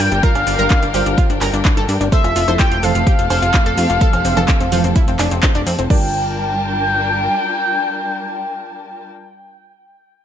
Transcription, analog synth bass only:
0.12 0.21 G1 loud
0.35 0.44 G1 medium
0.47 0.56 G1 loud
0.59 0.68 G1 medium
0.83 0.92 G1 medium
0.94 1.04 G1 loud
1.06 1.15 G1 medium
1.30 1.39 G1 medium
1.41 1.51 G1 loud
1.53 1.62 G1 medium
1.77 1.86 G1 medium
1.89 1.98 G2 loud
2.01 2.10 G1 medium
2.24 2.33 F1 medium
2.36 2.45 F1 loud
2.48 2.57 F1 medium
2.72 2.81 F1 loud
2.83 2.92 F1 loud
2.95 3.04 F1 loud
3.19 3.28 F1 medium
3.30 3.40 F1 loud
3.42 3.51 F1 medium
3.66 3.75 F1 medium
3.78 3.87 F2 loud
3.90 3.99 F1 medium
4.13 4.22 F1 medium
4.25 4.34 F1 loud
4.37 4.46 F1 loud
4.60 4.69 F1 medium
4.72 4.81 F1 loud
4.84 4.93 F1 medium
5.08 5.17 F1 medium
5.19 5.29 F1 loud
5.31 5.40 F1 medium
5.55 5.64 F1 medium
5.67 5.76 F2 loud
5.79 5.88 F1 medium
5.90 7.28 G1 loud

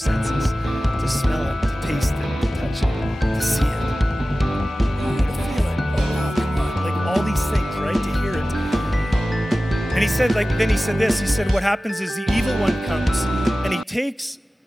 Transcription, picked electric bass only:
0.06 0.21 A2 medium
0.25 0.41 A1 medium
0.45 0.75 A1 medium
0.84 1.15 A1 medium
1.24 1.55 G1 loud
1.64 1.94 G1 medium
2.03 2.33 D2 medium
2.43 2.73 G#1 medium
2.83 3.13 A1 loud
3.22 3.37 A2 medium
3.42 3.57 A1 medium
3.62 3.92 A1 medium
4.01 4.16 A1 loud
4.19 4.64 G1 loud
4.80 5.10 G1 medium
5.19 5.49 F#1 medium
5.58 5.76 E2 medium
5.78 5.96 D2 medium
5.97 6.27 D2 loud
6.37 6.67 D2 medium
6.76 7.06 F#2 medium
7.16 7.57 D2 medium
7.55 7.85 G1 loud
7.96 8.25 G1 loud
8.34 8.64 E1 medium
8.74 9.04 G#1 loud
9.13 9.43 A1 loud
9.53 9.83 A1 medium
9.91 10.21 C2 medium
10.32 10.71 A1 loud
10.70 11.00 G1 loud
11.10 11.40 G1 medium
12.28 12.35 G1 loud
12.39 12.75 G1 medium
12.87 13.02 G1 medium
13.07 13.66 B1 loud

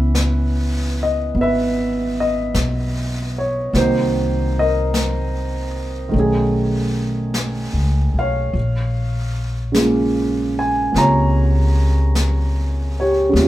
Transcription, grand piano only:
0.00 3.72 E3 soft
0.00 1.33 B3 soft
0.00 3.75 C#4 soft
0.00 3.77 E4 soft
0.00 0.96 B4 medium
1.03 1.39 D#5 medium
1.35 3.74 B3 soft
1.41 3.73 B4 medium
1.41 2.21 E5 medium
2.20 3.41 D#5 medium
3.38 3.73 C#5 medium
3.74 6.07 D#3 soft
3.74 6.13 A#3 soft
3.74 6.14 C4 soft
3.74 6.14 F#4 soft
3.74 4.59 C5 medium
3.79 6.12 D#4 soft
4.59 6.13 A#4 soft
4.59 8.14 D#5 medium
6.09 8.52 D#3 soft
6.09 8.54 A3 soft
6.16 8.56 C#4 soft
6.16 8.57 G#4 soft
8.19 10.55 C#5 soft
8.19 9.72 F5 medium
9.72 13.28 C#3 soft
9.72 13.34 G#3 soft
9.76 10.91 A#3 soft
9.76 10.94 F4 soft
10.59 10.97 G#5 medium
10.92 13.34 C3 soft
10.92 13.33 A#3 soft
10.92 13.35 F4 soft
10.98 12.98 C#5 medium
10.98 13.03 A#5 medium
13.00 13.47 G4 soft
13.00 13.47 C#5 medium
13.29 13.47 C#3 soft
13.29 13.47 G3 soft
13.36 13.47 C3 soft
13.36 13.47 F4 soft

